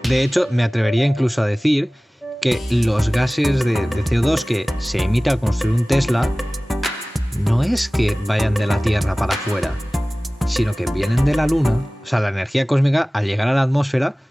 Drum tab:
CC |----------------|x---------------|----------------|----------------|
HH |----------------|--x---x---x---x-|--x---x---x---x-|--x---x---x---x-|
SH |----------------|xxxxxxxxxxxxxxxx|xxxxxxxxxxxxxxxx|xxxxxxxxxxxxxxxx|
CP |----------------|----------------|------------x---|------------x---|
SD |o---------------|----r--r-r--r-r-|----r--r-r------|----r--r-r--r-r-|
BD |o---------------|o--o------o---o-|o--o----o-----o-|o--o------o---o-|

CC |----------------|
HH |--x---x---x-----|
SH |xxxxxxxxxxxx----|
CP |----------------|
SD |----r--r-r------|
BD |o--o----o-------|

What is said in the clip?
De hecho, me atrevería incluso a decir que los gases de, de CO2 que se emite al construir un Tesla no es que vayan de la Tierra para afuera, sino que vienen de la Luna. O sea, la energía cósmica al llegar a la atmósfera